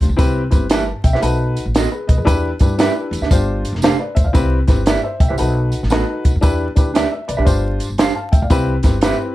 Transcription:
0.00 upright bass F1, kick, closed hi-hat
0.09 upright bass C#2
0.17 upright bass C2, upright piano C4 E4 G4 B4, kick, closed hi-hat, tambourine
0.50 upright bass G1, upright piano C4 E4 G4 B4, kick, closed hi-hat, tambourine
0.70 clean electric guitar E4 G4 B4 E5, upright piano A5, snare, closed hi-hat, tambourine
1.04 upright bass B1, upright piano E5 G5, kick, closed hi-hat, tambourine
1.13 clean electric guitar E4 G4 B4 E5, upright piano C5 E5, snare
1.21 upright bass B1, upright piano D#4 F#4 A4 B4, closed hi-hat, tambourine
1.56 closed hi-hat, tambourine
1.66 upright bass A1
1.75 clean electric guitar B3 F#4 A4 D#5, snare, closed hi-hat, tambourine
1.92 upright piano G#4 B4
2.07 upright bass B1, upright piano B4 D#5, kick, closed hi-hat, tambourine
2.18 upright bass F2, upright piano G#4 B4
2.25 upright bass E2, upright piano D4 E4 G4 B4, kick, closed hi-hat, tambourine
2.59 upright bass G2, upright piano D4 E4 G4 B4, kick, closed hi-hat, tambourine
2.78 upright piano D4 E4 G4 B4, clean electric guitar D4 G4 B4 E5, snare, closed hi-hat, tambourine
3.11 upright bass E2, closed hi-hat, tambourine
3.21 upright bass D2, clean electric guitar D4 G4 B4 E5, snare
3.31 upright bass G1, upright piano D4 F4 G4 C5, kick, closed hi-hat, tambourine
3.65 closed hi-hat, tambourine
3.73 upright bass F1, snare
3.82 clean electric guitar D4 G4 C5 F5, upright piano A4 C5, snare, closed hi-hat, tambourine
3.99 upright piano B4 D5
4.15 upright bass F1, upright piano C5 E5, kick, closed hi-hat, tambourine
4.24 upright bass C#2, upright piano D5 F5
4.33 upright bass C2, upright piano C4 E4 G4 B4, kick, closed hi-hat, tambourine
4.67 upright bass G1, upright piano C4 E4 G4 B4, kick, snare, closed hi-hat, tambourine
4.86 clean electric guitar E4 G4 B4 E5, upright piano B4 D5, snare, closed hi-hat, tambourine
5.04 upright piano C5 E5
5.20 upright bass B1, upright piano E5 G5, kick, closed hi-hat, tambourine
5.29 upright bass C2, clean electric guitar E4 G4 B4 E5, upright piano C5 E5
5.37 upright bass B1, upright piano D#4 F#4 A4 B4, closed hi-hat, tambourine
5.72 closed hi-hat, tambourine
5.83 upright bass A1, snare
5.90 clean electric guitar B3 F#4 A4 D#5, upright piano D#4 F#4 A4 B4, snare, closed hi-hat, tambourine
6.25 upright bass B1, kick, closed hi-hat, tambourine
6.36 upright bass F2
6.41 upright bass E2, upright piano D4 E4 G4 B4, kick, closed hi-hat, tambourine
6.75 upright bass D2, upright piano D4 E4 G4 B4, kick, closed hi-hat, tambourine
6.94 clean electric guitar D4 G4 B4 E5, upright piano B4 D5, snare, closed hi-hat, tambourine
7.12 upright piano E5
7.28 upright bass C2, upright piano B4 D5, closed hi-hat, tambourine
7.37 upright bass B1, clean electric guitar D4 G4 B4 E5, upright piano G4 B4
7.45 upright bass G1, upright piano D4 F4 G4 C5, kick, closed hi-hat, tambourine
7.80 closed hi-hat, tambourine
7.90 upright bass G1
7.98 clean electric guitar D4 G4 C5 F5, upright piano A5 C6, snare, closed hi-hat, tambourine
8.15 upright piano F5 A5
8.32 upright bass F1, upright piano E5 G5, kick, closed hi-hat, tambourine
8.42 upright bass C#2, upright piano D5 F5
8.50 upright bass C2, upright piano C4 E4 G4 B4, kick, closed hi-hat, tambourine
8.83 upright bass G1, upright piano C4 E4 G4 B4, kick, snare, closed hi-hat, tambourine
9.01 upright piano C4 E4 G4 B4, clean electric guitar E4 G4 B4 E5, snare, closed hi-hat, tambourine

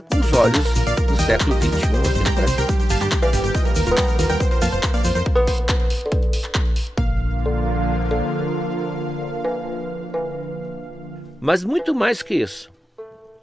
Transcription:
0.11 synth arpeggio sound A#3, supersaw synth D5 F5, kick, closed hi-hat, shaker
0.22 supersaw synth A#4, closed hi-hat, shaker
0.33 fm bass A#1, synth arpeggio sound A#4, supersaw synth A#4, open hi-hat, shaker
0.44 fm bass A#2, synth arpeggio sound A#3, supersaw synth A#4, closed hi-hat, shaker
0.54 supersaw synth F5 A5, kick, clap, closed hi-hat, shaker
0.65 supersaw synth A#4, synth arpeggio sound A#4, closed hi-hat, shaker
0.75 fm bass A#1, synth arpeggio sound A#3, supersaw synth A#4, open hi-hat, shaker
0.87 fm bass A#1, supersaw synth D5 F5, closed hi-hat, shaker
0.97 synth arpeggio sound F4, supersaw synth A#4, kick, closed hi-hat, shaker
1.08 synth arpeggio sound G3, supersaw synth A#4, closed hi-hat, shaker
1.19 fm bass D#2, supersaw synth D#5 G5, open hi-hat, shaker
1.29 fm bass D#1, synth arpeggio sound F4, supersaw synth A#4, closed hi-hat, shaker
1.40 synth arpeggio sound G3, supersaw synth A#4, kick, clap, closed hi-hat, shaker
1.51 supersaw synth G4 D#5, closed hi-hat, shaker
1.62 fm bass D#2, synth arpeggio sound F4, supersaw synth A#4, open hi-hat, shaker
1.72 fm bass D#2, synth arpeggio sound G3, supersaw synth A#4, closed hi-hat, shaker
1.83 supersaw synth D#5 G5, kick, closed hi-hat, shaker
1.94 synth arpeggio sound G4, supersaw synth C5, closed hi-hat, shaker
2.04 fm bass C2, synth arpeggio sound G3, supersaw synth C5, kick, open hi-hat, shaker
2.15 fm bass G1, supersaw synth C5, shaker
2.25 synth arpeggio sound G4, supersaw synth G5 A#5, kick, clap, closed hi-hat, shaker
2.36 synth arpeggio sound G3, supersaw synth C5, closed hi-hat, shaker
2.47 fm bass C2, supersaw synth C5, open hi-hat, shaker
2.58 fm bass C2, synth arpeggio sound G4, supersaw synth A#4 G5, closed hi-hat, shaker
2.69 synth arpeggio sound G3, supersaw synth G4, kick, closed hi-hat, shaker
2.80 supersaw synth G4, closed hi-hat, shaker
2.90 fm bass G1, synth arpeggio sound G4, supersaw synth F5 A5, open hi-hat, shaker
3.00 fm bass G2, synth arpeggio sound G3, supersaw synth G4, clap, shaker
3.11 supersaw synth G4, kick, clap, closed hi-hat, shaker
3.22 synth arpeggio sound G4, supersaw synth D5 F5, closed hi-hat, shaker
3.33 fm bass G1, synth arpeggio sound G3, supersaw synth G4, open hi-hat, shaker
3.44 fm bass G1, supersaw synth G4, closed hi-hat, shaker
3.54 synth arpeggio sound F4, supersaw synth D#5 G5, kick, closed hi-hat, shaker
3.65 synth arpeggio sound G3, supersaw synth A#4, closed hi-hat, shaker
3.75 fm bass D#2, supersaw synth A#4, open hi-hat, shaker
3.86 fm bass D#1, synth arpeggio sound F4, supersaw synth A#4, shaker
3.97 synth arpeggio sound G3, supersaw synth G5 A#5, kick, clap, closed hi-hat, shaker
4.08 supersaw synth A#4, closed hi-hat, shaker
4.19 fm bass D#2, synth arpeggio sound F4, supersaw synth A#4, open hi-hat, shaker
4.29 fm bass D#2, synth arpeggio sound G3, supersaw synth A#4 G5, closed hi-hat, shaker
4.40 supersaw synth C5, kick, closed hi-hat, shaker
4.51 synth arpeggio sound A#4, supersaw synth C5, closed hi-hat, shaker
4.62 fm bass F2, synth arpeggio sound A#3, supersaw synth F5 A5, open hi-hat, shaker
4.72 fm bass F1, supersaw synth C5, closed hi-hat, shaker
4.83 synth arpeggio sound A#4, supersaw synth C5, kick, clap, closed hi-hat, shaker
4.94 synth arpeggio sound A#3, supersaw synth D5 F5, closed hi-hat, shaker
5.04 fm bass F2, supersaw synth C5, open hi-hat, shaker
5.15 fm bass F2, synth arpeggio sound A#4, supersaw synth C5, closed hi-hat, shaker
5.26 kick, closed hi-hat
5.37 closed hi-hat
5.47 kick, open hi-hat
5.58 closed hi-hat
5.69 kick, clap, closed hi-hat
5.80 closed hi-hat
5.90 open hi-hat
6.01 closed hi-hat
6.12 kick, closed hi-hat
6.23 closed hi-hat
6.33 open hi-hat
6.44 clap, closed hi-hat
6.55 kick, clap, closed hi-hat
6.65 closed hi-hat
6.76 open hi-hat
6.87 closed hi-hat
6.97 fm bass A#1, analog synth pad D3 F3 A#3 F4, synth arpeggio sound A#3, supersaw synth F5, kick

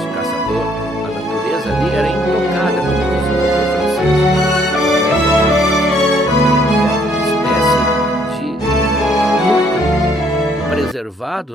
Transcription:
Already playing: cello section E3, bassoon E3, trombone section E3 A3, french horn section C#4 E4, viola section E4, violin section E4 E5, oboe C#5, flute section E5
0.11 cello section B3, viola section B4, violin section B4 B5, flute section B5
0.48 double bass section A1, bassoon E3, cello section A3, viola section A4, violin section A4 A5, oboe C#5, flute section A5
1.08 cello section G#3, viola section G#4, violin section G#4 G#5, flute section G#5
1.28 bassoon E3, cello section A3, viola section A4, violin section A4 A5, oboe C#5, flute section A5
1.65 double bass section C#2, trombone section F3 B3, bassoon F3, cello section G#3, french horn section C#4 G#4, viola section G#4, violin section G#4 G#5, oboe B4, flute section G#5
2.24 cello section F#3, viola section F#4, violin section F#4 F#5, flute section F#5
2.45 cello section F3, bassoon F3, viola section F4, violin section F4 F5, oboe B4, flute section F5
2.64 cello section A3, viola section A4, violin section A4 A5, flute section A5
2.83 double bass section C#2, bassoon F3, cello section G#3, viola section G#4, violin section G#4 G#5, oboe B4, flute section G#5
3.01 cello section F#3, viola section F#4, violin section F#4 F#5, flute section F#5
3.14 violin section F#5
3.20 cello section F3, bassoon F3, viola section F4, violin section F4 F5, oboe B4, flute section F5
3.79 cello section G#3, viola section G#4, violin section G#4 G#5, flute section G#5
3.98 double bass section D2, bassoon F#3, trombone section F#3 A3, cello section F#3, french horn section A3 A4, violin section F#4 F#5, viola section F#4, oboe A4, flute section F#5
4.35 bassoon F#3, cello section F#4, oboe A4, violin section F#5 F#6, viola section F#5, flute section F#6
4.74 bassoon F#3, cello section D4, oboe A4, viola section D5, violin section D5 D6, flute section D6
5.11 double bass section D2, cello section E4, violin section E5 E6, viola section E5, flute section E6
5.50 bassoon F#3, cello section D4, oboe A4, viola section D5, violin section D5 D6, flute section D6
5.90 cello section C#4, viola section C#5, violin section C#5 C#6, flute section C#6
6.28 double bass section D2, trombone section E3 G#3, bassoon E3, french horn section B3 E4, cello section B3, oboe G#4, viola section B4, violin section B4 B5, flute section B5
6.66 cello section G#3, viola section G#4, violin section G#4 G#5, flute section G#5
6.86 cello section A3, violin section A4 A5, viola section A4, flute section A5
7.06 bassoon E3, cello section G#3, viola section G#4, oboe G#4, violin section G#4 G#5, flute section G#5
7.44 double bass section D2, bassoon E3, cello section B3, oboe G#4, viola section B4, violin section B4 B5, flute section B5
8.62 double bass section C#2, bassoon E3, trombone section E3 A3, cello section A3, french horn section C#4 E4, oboe E4, viola section A4, violin section A4 A5, flute section A5
9.00 cello section G#3, viola section G#4, violin section G#4 G#5, flute section G#5
9.40 cello section F#3, viola section F#4, violin section F#4 F#5, flute section F#5
9.77 double bass section D2, trombone section D3, bassoon D3, cello section F3, french horn section D4 A4, viola section F4, violin section F4 F5, oboe A4, flute section F5
10.17 cello section E3, viola section E4, violin section E4 E5, flute section E5
10.59 double bass section E2, cello section D3, trombone section E3 G#3, bassoon E3, french horn section B3 E4, violin section D4 D5, viola section D4, oboe G#4, flute section D5

